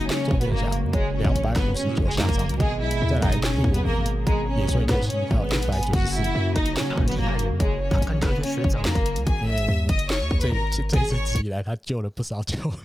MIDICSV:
0, 0, Header, 1, 7, 480
1, 0, Start_track
1, 0, Tempo, 416667
1, 1075, Time_signature, 4, 2, 24, 8
1, 13169, End_track
2, 0, Start_track
2, 0, Title_t, "Soft synth lead"
2, 0, Program_c, 0, 80
2, 1074, Note_on_c, 0, 73, 107
2, 1526, Note_off_c, 0, 73, 0
2, 2994, Note_on_c, 0, 75, 110
2, 3446, Note_off_c, 0, 75, 0
2, 4916, Note_on_c, 0, 82, 103
2, 5367, Note_off_c, 0, 82, 0
2, 6595, Note_on_c, 0, 80, 79
2, 6823, Note_off_c, 0, 80, 0
2, 6832, Note_on_c, 0, 78, 105
2, 7285, Note_off_c, 0, 78, 0
2, 8753, Note_on_c, 0, 73, 106
2, 9206, Note_off_c, 0, 73, 0
2, 13169, End_track
3, 0, Start_track
3, 0, Title_t, "Violin section"
3, 0, Program_c, 1, 48
3, 118, Note_on_c, 1, 61, 93
3, 126, Note_on_c, 1, 73, 75
3, 455, Note_off_c, 1, 61, 0
3, 460, Note_off_c, 1, 73, 0
3, 474, Note_on_c, 1, 59, 85
3, 484, Note_on_c, 1, 71, 60
3, 588, Note_off_c, 1, 59, 0
3, 593, Note_off_c, 1, 71, 0
3, 597, Note_on_c, 1, 58, 91
3, 606, Note_on_c, 1, 70, 73
3, 823, Note_off_c, 1, 58, 0
3, 828, Note_off_c, 1, 70, 0
3, 1071, Note_on_c, 1, 56, 86
3, 1080, Note_on_c, 1, 68, 61
3, 1300, Note_off_c, 1, 56, 0
3, 1305, Note_off_c, 1, 68, 0
3, 1318, Note_on_c, 1, 61, 83
3, 1327, Note_on_c, 1, 73, 59
3, 1768, Note_off_c, 1, 61, 0
3, 1773, Note_off_c, 1, 73, 0
3, 1793, Note_on_c, 1, 59, 86
3, 1803, Note_on_c, 1, 71, 71
3, 2021, Note_off_c, 1, 59, 0
3, 2026, Note_off_c, 1, 71, 0
3, 2031, Note_on_c, 1, 61, 90
3, 2040, Note_on_c, 1, 73, 70
3, 2371, Note_off_c, 1, 61, 0
3, 2376, Note_off_c, 1, 73, 0
3, 2393, Note_on_c, 1, 56, 78
3, 2402, Note_on_c, 1, 68, 61
3, 2507, Note_off_c, 1, 56, 0
3, 2513, Note_off_c, 1, 68, 0
3, 2515, Note_on_c, 1, 58, 86
3, 2524, Note_on_c, 1, 70, 63
3, 2966, Note_off_c, 1, 58, 0
3, 2971, Note_off_c, 1, 70, 0
3, 2987, Note_on_c, 1, 68, 88
3, 2996, Note_on_c, 1, 56, 66
3, 3218, Note_off_c, 1, 68, 0
3, 3223, Note_off_c, 1, 56, 0
3, 3229, Note_on_c, 1, 64, 87
3, 3238, Note_on_c, 1, 76, 66
3, 3683, Note_off_c, 1, 64, 0
3, 3688, Note_off_c, 1, 76, 0
3, 3714, Note_on_c, 1, 63, 77
3, 3724, Note_on_c, 1, 75, 63
3, 3942, Note_off_c, 1, 63, 0
3, 3947, Note_off_c, 1, 75, 0
3, 3955, Note_on_c, 1, 61, 88
3, 3964, Note_on_c, 1, 73, 73
3, 4294, Note_off_c, 1, 61, 0
3, 4299, Note_off_c, 1, 73, 0
3, 4311, Note_on_c, 1, 59, 82
3, 4320, Note_on_c, 1, 71, 62
3, 4426, Note_off_c, 1, 59, 0
3, 4431, Note_off_c, 1, 71, 0
3, 4434, Note_on_c, 1, 58, 89
3, 4444, Note_on_c, 1, 70, 69
3, 4662, Note_off_c, 1, 58, 0
3, 4667, Note_off_c, 1, 70, 0
3, 4916, Note_on_c, 1, 56, 91
3, 4926, Note_on_c, 1, 68, 72
3, 5143, Note_off_c, 1, 56, 0
3, 5148, Note_off_c, 1, 68, 0
3, 5151, Note_on_c, 1, 61, 95
3, 5160, Note_on_c, 1, 73, 69
3, 5604, Note_off_c, 1, 61, 0
3, 5609, Note_off_c, 1, 73, 0
3, 5632, Note_on_c, 1, 59, 86
3, 5642, Note_on_c, 1, 71, 67
3, 5861, Note_off_c, 1, 59, 0
3, 5866, Note_off_c, 1, 71, 0
3, 5869, Note_on_c, 1, 61, 87
3, 5877, Note_on_c, 1, 73, 65
3, 6210, Note_off_c, 1, 61, 0
3, 6215, Note_off_c, 1, 73, 0
3, 6234, Note_on_c, 1, 59, 82
3, 6243, Note_on_c, 1, 71, 63
3, 6798, Note_off_c, 1, 59, 0
3, 6803, Note_off_c, 1, 71, 0
3, 6836, Note_on_c, 1, 66, 86
3, 6845, Note_on_c, 1, 78, 63
3, 7063, Note_off_c, 1, 66, 0
3, 7067, Note_off_c, 1, 78, 0
3, 7082, Note_on_c, 1, 64, 92
3, 7092, Note_on_c, 1, 76, 74
3, 7530, Note_off_c, 1, 64, 0
3, 7535, Note_off_c, 1, 76, 0
3, 7552, Note_on_c, 1, 63, 96
3, 7561, Note_on_c, 1, 75, 69
3, 7780, Note_off_c, 1, 63, 0
3, 7785, Note_off_c, 1, 75, 0
3, 7798, Note_on_c, 1, 61, 97
3, 7807, Note_on_c, 1, 73, 74
3, 8135, Note_off_c, 1, 61, 0
3, 8140, Note_off_c, 1, 73, 0
3, 8154, Note_on_c, 1, 59, 82
3, 8164, Note_on_c, 1, 71, 58
3, 8268, Note_off_c, 1, 59, 0
3, 8273, Note_off_c, 1, 71, 0
3, 8278, Note_on_c, 1, 58, 93
3, 8287, Note_on_c, 1, 70, 75
3, 8504, Note_off_c, 1, 58, 0
3, 8508, Note_off_c, 1, 70, 0
3, 8752, Note_on_c, 1, 56, 83
3, 8761, Note_on_c, 1, 68, 63
3, 8980, Note_off_c, 1, 56, 0
3, 8985, Note_off_c, 1, 68, 0
3, 8998, Note_on_c, 1, 61, 85
3, 9008, Note_on_c, 1, 73, 59
3, 9448, Note_off_c, 1, 61, 0
3, 9453, Note_off_c, 1, 73, 0
3, 9475, Note_on_c, 1, 59, 84
3, 9484, Note_on_c, 1, 71, 69
3, 9702, Note_off_c, 1, 59, 0
3, 9707, Note_off_c, 1, 71, 0
3, 9710, Note_on_c, 1, 61, 87
3, 9720, Note_on_c, 1, 73, 69
3, 10051, Note_off_c, 1, 61, 0
3, 10056, Note_off_c, 1, 73, 0
3, 10073, Note_on_c, 1, 56, 79
3, 10082, Note_on_c, 1, 68, 61
3, 10188, Note_off_c, 1, 56, 0
3, 10192, Note_off_c, 1, 68, 0
3, 10194, Note_on_c, 1, 58, 89
3, 10204, Note_on_c, 1, 70, 64
3, 10646, Note_off_c, 1, 58, 0
3, 10651, Note_off_c, 1, 70, 0
3, 10666, Note_on_c, 1, 80, 82
3, 10675, Note_on_c, 1, 68, 64
3, 10897, Note_off_c, 1, 80, 0
3, 10902, Note_off_c, 1, 68, 0
3, 10909, Note_on_c, 1, 76, 84
3, 10918, Note_on_c, 1, 88, 63
3, 11363, Note_off_c, 1, 76, 0
3, 11368, Note_off_c, 1, 88, 0
3, 11394, Note_on_c, 1, 75, 78
3, 11403, Note_on_c, 1, 87, 61
3, 11621, Note_off_c, 1, 75, 0
3, 11626, Note_off_c, 1, 87, 0
3, 11633, Note_on_c, 1, 73, 88
3, 11643, Note_on_c, 1, 85, 70
3, 11973, Note_off_c, 1, 73, 0
3, 11978, Note_off_c, 1, 85, 0
3, 11989, Note_on_c, 1, 71, 80
3, 11998, Note_on_c, 1, 83, 63
3, 12106, Note_off_c, 1, 71, 0
3, 12110, Note_off_c, 1, 83, 0
3, 12114, Note_on_c, 1, 70, 85
3, 12123, Note_on_c, 1, 82, 69
3, 12341, Note_off_c, 1, 70, 0
3, 12346, Note_off_c, 1, 82, 0
3, 12597, Note_on_c, 1, 68, 96
3, 12606, Note_on_c, 1, 80, 66
3, 12823, Note_off_c, 1, 68, 0
3, 12828, Note_off_c, 1, 80, 0
3, 12830, Note_on_c, 1, 73, 91
3, 12839, Note_on_c, 1, 85, 67
3, 13169, Note_off_c, 1, 73, 0
3, 13169, Note_off_c, 1, 85, 0
3, 13169, End_track
4, 0, Start_track
4, 0, Title_t, "Tine electric piano"
4, 0, Program_c, 2, 4
4, 0, Control_c, 2, 64, 127
4, 0, Note_on_c, 2, 49, 72
4, 0, Note_on_c, 2, 58, 67
4, 0, Note_on_c, 2, 66, 81
4, 2939, Note_off_c, 2, 49, 0
4, 2950, Note_off_c, 2, 58, 0
4, 2961, Note_off_c, 2, 66, 0
4, 2972, Note_on_c, 2, 47, 64
4, 2994, Note_on_c, 2, 59, 61
4, 3009, Control_c, 2, 64, 0
4, 3016, Note_on_c, 2, 68, 75
4, 3185, Control_c, 2, 64, 127
4, 6778, Note_off_c, 2, 47, 0
4, 6789, Note_off_c, 2, 59, 0
4, 6800, Note_off_c, 2, 68, 0
4, 6815, Note_on_c, 2, 49, 69
4, 6837, Note_on_c, 2, 58, 65
4, 6850, Control_c, 2, 64, 0
4, 6859, Note_on_c, 2, 66, 84
4, 7020, Control_c, 2, 64, 127
4, 10619, Note_off_c, 2, 49, 0
4, 10630, Note_off_c, 2, 58, 0
4, 10641, Note_off_c, 2, 66, 0
4, 10692, Control_c, 2, 64, 0
4, 13169, End_track
5, 0, Start_track
5, 0, Title_t, "Analog synth pad"
5, 0, Program_c, 3, 89
5, 0, Note_on_c, 3, 49, 78
5, 0, Note_on_c, 3, 54, 74
5, 0, Note_on_c, 3, 56, 71
5, 0, Note_on_c, 3, 66, 84
5, 2958, Note_off_c, 3, 49, 0
5, 2958, Note_off_c, 3, 54, 0
5, 2958, Note_off_c, 3, 66, 0
5, 2995, Note_on_c, 3, 59, 68
5, 2996, Note_on_c, 3, 47, 78
5, 2996, Note_on_c, 3, 68, 87
5, 6789, Note_off_c, 3, 56, 0
5, 6797, Note_off_c, 3, 47, 0
5, 6797, Note_off_c, 3, 59, 0
5, 6797, Note_off_c, 3, 68, 0
5, 6836, Note_on_c, 3, 54, 72
5, 6836, Note_on_c, 3, 58, 72
5, 6837, Note_on_c, 3, 49, 75
5, 6837, Note_on_c, 3, 66, 86
5, 10637, Note_off_c, 3, 54, 0
5, 10637, Note_off_c, 3, 58, 0
5, 10638, Note_off_c, 3, 49, 0
5, 10638, Note_off_c, 3, 66, 0
5, 13169, End_track
6, 0, Start_track
6, 0, Title_t, "808-style bass"
6, 0, Program_c, 4, 38
6, 355, Note_on_c, 4, 30, 107
6, 586, Note_off_c, 4, 30, 0
6, 596, Note_on_c, 4, 30, 110
6, 955, Note_on_c, 4, 42, 104
6, 973, Note_off_c, 4, 30, 0
6, 1069, Note_off_c, 4, 42, 0
6, 1076, Note_on_c, 4, 30, 114
6, 1421, Note_off_c, 4, 30, 0
6, 1435, Note_on_c, 4, 30, 101
6, 1550, Note_off_c, 4, 30, 0
6, 1556, Note_on_c, 4, 34, 107
6, 1786, Note_off_c, 4, 34, 0
6, 1795, Note_on_c, 4, 30, 106
6, 2025, Note_off_c, 4, 30, 0
6, 2275, Note_on_c, 4, 30, 111
6, 2516, Note_on_c, 4, 42, 101
6, 2533, Note_off_c, 4, 30, 0
6, 2629, Note_off_c, 4, 42, 0
6, 2634, Note_on_c, 4, 30, 111
6, 2876, Note_on_c, 4, 37, 101
6, 2893, Note_off_c, 4, 30, 0
6, 2989, Note_off_c, 4, 37, 0
6, 2995, Note_on_c, 4, 32, 108
6, 3236, Note_on_c, 4, 35, 95
6, 3253, Note_off_c, 4, 32, 0
6, 3356, Note_on_c, 4, 32, 98
6, 3373, Note_off_c, 4, 35, 0
6, 3469, Note_off_c, 4, 32, 0
6, 3476, Note_on_c, 4, 39, 109
6, 3706, Note_off_c, 4, 39, 0
6, 3715, Note_on_c, 4, 30, 105
6, 4075, Note_on_c, 4, 39, 101
6, 4093, Note_off_c, 4, 30, 0
6, 4189, Note_off_c, 4, 39, 0
6, 4195, Note_on_c, 4, 39, 107
6, 4426, Note_off_c, 4, 39, 0
6, 4435, Note_on_c, 4, 32, 110
6, 4896, Note_off_c, 4, 32, 0
6, 4915, Note_on_c, 4, 32, 110
6, 5376, Note_off_c, 4, 32, 0
6, 5395, Note_on_c, 4, 35, 108
6, 5626, Note_off_c, 4, 35, 0
6, 5635, Note_on_c, 4, 44, 106
6, 5866, Note_off_c, 4, 44, 0
6, 6115, Note_on_c, 4, 32, 113
6, 6475, Note_on_c, 4, 35, 102
6, 6493, Note_off_c, 4, 32, 0
6, 6656, Note_on_c, 4, 32, 100
6, 6673, Note_off_c, 4, 35, 0
6, 6827, Note_off_c, 4, 32, 0
6, 6836, Note_on_c, 4, 30, 114
6, 7296, Note_off_c, 4, 30, 0
6, 7316, Note_on_c, 4, 42, 103
6, 7546, Note_off_c, 4, 42, 0
6, 7555, Note_on_c, 4, 30, 104
6, 7786, Note_off_c, 4, 30, 0
6, 8035, Note_on_c, 4, 30, 105
6, 8266, Note_off_c, 4, 30, 0
6, 8276, Note_on_c, 4, 30, 108
6, 8635, Note_on_c, 4, 42, 104
6, 8653, Note_off_c, 4, 30, 0
6, 8749, Note_off_c, 4, 42, 0
6, 8755, Note_on_c, 4, 30, 115
6, 9101, Note_off_c, 4, 30, 0
6, 9114, Note_on_c, 4, 30, 105
6, 9230, Note_off_c, 4, 30, 0
6, 9236, Note_on_c, 4, 34, 109
6, 9466, Note_off_c, 4, 34, 0
6, 9475, Note_on_c, 4, 30, 105
6, 9705, Note_off_c, 4, 30, 0
6, 9955, Note_on_c, 4, 30, 113
6, 10195, Note_on_c, 4, 42, 101
6, 10212, Note_off_c, 4, 30, 0
6, 10309, Note_off_c, 4, 42, 0
6, 10315, Note_on_c, 4, 30, 109
6, 10556, Note_on_c, 4, 37, 105
6, 10573, Note_off_c, 4, 30, 0
6, 10670, Note_off_c, 4, 37, 0
6, 10675, Note_on_c, 4, 32, 107
6, 10916, Note_on_c, 4, 35, 94
6, 10933, Note_off_c, 4, 32, 0
6, 11035, Note_on_c, 4, 32, 96
6, 11052, Note_off_c, 4, 35, 0
6, 11149, Note_off_c, 4, 32, 0
6, 11155, Note_on_c, 4, 39, 108
6, 11386, Note_off_c, 4, 39, 0
6, 11395, Note_on_c, 4, 30, 102
6, 11755, Note_on_c, 4, 39, 98
6, 11772, Note_off_c, 4, 30, 0
6, 11869, Note_off_c, 4, 39, 0
6, 11875, Note_on_c, 4, 39, 105
6, 12105, Note_off_c, 4, 39, 0
6, 12115, Note_on_c, 4, 32, 109
6, 12576, Note_off_c, 4, 32, 0
6, 12595, Note_on_c, 4, 32, 112
6, 13056, Note_off_c, 4, 32, 0
6, 13075, Note_on_c, 4, 35, 105
6, 13169, Note_off_c, 4, 35, 0
6, 13169, End_track
7, 0, Start_track
7, 0, Title_t, "Drums"
7, 116, Note_on_c, 9, 38, 121
7, 129, Note_on_c, 9, 39, 97
7, 231, Note_off_c, 9, 38, 0
7, 244, Note_off_c, 9, 39, 0
7, 355, Note_on_c, 9, 36, 99
7, 470, Note_off_c, 9, 36, 0
7, 473, Note_on_c, 9, 42, 74
7, 588, Note_off_c, 9, 42, 0
7, 835, Note_on_c, 9, 42, 85
7, 950, Note_off_c, 9, 42, 0
7, 1075, Note_on_c, 9, 36, 114
7, 1076, Note_on_c, 9, 42, 75
7, 1191, Note_off_c, 9, 36, 0
7, 1191, Note_off_c, 9, 42, 0
7, 1435, Note_on_c, 9, 36, 112
7, 1550, Note_off_c, 9, 36, 0
7, 1562, Note_on_c, 9, 42, 78
7, 1677, Note_off_c, 9, 42, 0
7, 1793, Note_on_c, 9, 42, 77
7, 1795, Note_on_c, 9, 36, 94
7, 1795, Note_on_c, 9, 37, 93
7, 1795, Note_on_c, 9, 38, 66
7, 1908, Note_off_c, 9, 42, 0
7, 1910, Note_off_c, 9, 36, 0
7, 1910, Note_off_c, 9, 37, 0
7, 1910, Note_off_c, 9, 38, 0
7, 2036, Note_on_c, 9, 42, 73
7, 2151, Note_off_c, 9, 42, 0
7, 2275, Note_on_c, 9, 36, 96
7, 2390, Note_off_c, 9, 36, 0
7, 2515, Note_on_c, 9, 38, 119
7, 2528, Note_on_c, 9, 39, 99
7, 2630, Note_off_c, 9, 38, 0
7, 2635, Note_on_c, 9, 36, 99
7, 2635, Note_on_c, 9, 42, 48
7, 2643, Note_off_c, 9, 39, 0
7, 2750, Note_off_c, 9, 36, 0
7, 2750, Note_off_c, 9, 42, 0
7, 2755, Note_on_c, 9, 42, 81
7, 2870, Note_off_c, 9, 42, 0
7, 2873, Note_on_c, 9, 42, 85
7, 2989, Note_off_c, 9, 42, 0
7, 2995, Note_on_c, 9, 36, 119
7, 2996, Note_on_c, 9, 42, 76
7, 3111, Note_off_c, 9, 36, 0
7, 3111, Note_off_c, 9, 42, 0
7, 3352, Note_on_c, 9, 42, 80
7, 3467, Note_off_c, 9, 42, 0
7, 3713, Note_on_c, 9, 42, 75
7, 3715, Note_on_c, 9, 36, 98
7, 3715, Note_on_c, 9, 37, 90
7, 3828, Note_off_c, 9, 42, 0
7, 3829, Note_on_c, 9, 42, 82
7, 3830, Note_off_c, 9, 36, 0
7, 3830, Note_off_c, 9, 37, 0
7, 3944, Note_off_c, 9, 42, 0
7, 3956, Note_on_c, 9, 38, 126
7, 3969, Note_on_c, 9, 39, 99
7, 4071, Note_off_c, 9, 38, 0
7, 4084, Note_off_c, 9, 39, 0
7, 4195, Note_on_c, 9, 36, 98
7, 4310, Note_off_c, 9, 36, 0
7, 4312, Note_on_c, 9, 42, 74
7, 4427, Note_off_c, 9, 42, 0
7, 4675, Note_on_c, 9, 42, 85
7, 4790, Note_off_c, 9, 42, 0
7, 4915, Note_on_c, 9, 36, 115
7, 4916, Note_on_c, 9, 42, 76
7, 5030, Note_off_c, 9, 36, 0
7, 5031, Note_off_c, 9, 42, 0
7, 5402, Note_on_c, 9, 42, 81
7, 5517, Note_off_c, 9, 42, 0
7, 5634, Note_on_c, 9, 42, 75
7, 5635, Note_on_c, 9, 36, 100
7, 5635, Note_on_c, 9, 37, 93
7, 5635, Note_on_c, 9, 38, 67
7, 5749, Note_off_c, 9, 42, 0
7, 5750, Note_off_c, 9, 36, 0
7, 5751, Note_off_c, 9, 37, 0
7, 5751, Note_off_c, 9, 38, 0
7, 5876, Note_on_c, 9, 42, 74
7, 5991, Note_off_c, 9, 42, 0
7, 6115, Note_on_c, 9, 36, 97
7, 6230, Note_off_c, 9, 36, 0
7, 6356, Note_on_c, 9, 38, 121
7, 6369, Note_on_c, 9, 39, 97
7, 6471, Note_off_c, 9, 38, 0
7, 6480, Note_on_c, 9, 42, 75
7, 6484, Note_off_c, 9, 39, 0
7, 6595, Note_off_c, 9, 42, 0
7, 6595, Note_on_c, 9, 46, 62
7, 6710, Note_off_c, 9, 46, 0
7, 6713, Note_on_c, 9, 42, 90
7, 6828, Note_off_c, 9, 42, 0
7, 6836, Note_on_c, 9, 36, 122
7, 6836, Note_on_c, 9, 42, 77
7, 6951, Note_off_c, 9, 36, 0
7, 6951, Note_off_c, 9, 42, 0
7, 7192, Note_on_c, 9, 42, 77
7, 7307, Note_off_c, 9, 42, 0
7, 7553, Note_on_c, 9, 42, 78
7, 7555, Note_on_c, 9, 36, 94
7, 7555, Note_on_c, 9, 37, 94
7, 7668, Note_off_c, 9, 42, 0
7, 7668, Note_on_c, 9, 42, 83
7, 7670, Note_off_c, 9, 36, 0
7, 7670, Note_off_c, 9, 37, 0
7, 7783, Note_off_c, 9, 42, 0
7, 7795, Note_on_c, 9, 38, 119
7, 7808, Note_on_c, 9, 39, 97
7, 7910, Note_off_c, 9, 38, 0
7, 7923, Note_off_c, 9, 39, 0
7, 8035, Note_on_c, 9, 36, 102
7, 8150, Note_off_c, 9, 36, 0
7, 8152, Note_on_c, 9, 42, 75
7, 8267, Note_off_c, 9, 42, 0
7, 8515, Note_on_c, 9, 42, 85
7, 8630, Note_off_c, 9, 42, 0
7, 8755, Note_on_c, 9, 36, 117
7, 8756, Note_on_c, 9, 42, 73
7, 8871, Note_off_c, 9, 36, 0
7, 8871, Note_off_c, 9, 42, 0
7, 9115, Note_on_c, 9, 36, 114
7, 9230, Note_off_c, 9, 36, 0
7, 9242, Note_on_c, 9, 42, 81
7, 9358, Note_off_c, 9, 42, 0
7, 9474, Note_on_c, 9, 42, 76
7, 9475, Note_on_c, 9, 36, 96
7, 9475, Note_on_c, 9, 37, 97
7, 9475, Note_on_c, 9, 38, 69
7, 9589, Note_off_c, 9, 42, 0
7, 9590, Note_off_c, 9, 36, 0
7, 9591, Note_off_c, 9, 37, 0
7, 9591, Note_off_c, 9, 38, 0
7, 9716, Note_on_c, 9, 42, 73
7, 9832, Note_off_c, 9, 42, 0
7, 9955, Note_on_c, 9, 36, 101
7, 10070, Note_off_c, 9, 36, 0
7, 10195, Note_on_c, 9, 38, 120
7, 10208, Note_on_c, 9, 39, 101
7, 10310, Note_off_c, 9, 38, 0
7, 10314, Note_on_c, 9, 36, 99
7, 10315, Note_on_c, 9, 42, 49
7, 10323, Note_off_c, 9, 39, 0
7, 10430, Note_off_c, 9, 36, 0
7, 10430, Note_off_c, 9, 42, 0
7, 10434, Note_on_c, 9, 42, 77
7, 10550, Note_off_c, 9, 42, 0
7, 10553, Note_on_c, 9, 42, 86
7, 10668, Note_off_c, 9, 42, 0
7, 10675, Note_on_c, 9, 36, 118
7, 10675, Note_on_c, 9, 42, 71
7, 10790, Note_off_c, 9, 36, 0
7, 10790, Note_off_c, 9, 42, 0
7, 11032, Note_on_c, 9, 42, 76
7, 11147, Note_off_c, 9, 42, 0
7, 11393, Note_on_c, 9, 42, 73
7, 11395, Note_on_c, 9, 36, 95
7, 11508, Note_off_c, 9, 42, 0
7, 11508, Note_on_c, 9, 42, 84
7, 11510, Note_off_c, 9, 36, 0
7, 11623, Note_off_c, 9, 42, 0
7, 11635, Note_on_c, 9, 38, 118
7, 11648, Note_on_c, 9, 39, 93
7, 11750, Note_off_c, 9, 38, 0
7, 11763, Note_off_c, 9, 39, 0
7, 11875, Note_on_c, 9, 36, 95
7, 11990, Note_off_c, 9, 36, 0
7, 11992, Note_on_c, 9, 42, 75
7, 12108, Note_off_c, 9, 42, 0
7, 12354, Note_on_c, 9, 42, 86
7, 12470, Note_off_c, 9, 42, 0
7, 12595, Note_on_c, 9, 36, 115
7, 12595, Note_on_c, 9, 42, 73
7, 12710, Note_off_c, 9, 36, 0
7, 12710, Note_off_c, 9, 42, 0
7, 13082, Note_on_c, 9, 42, 78
7, 13169, Note_off_c, 9, 42, 0
7, 13169, End_track
0, 0, End_of_file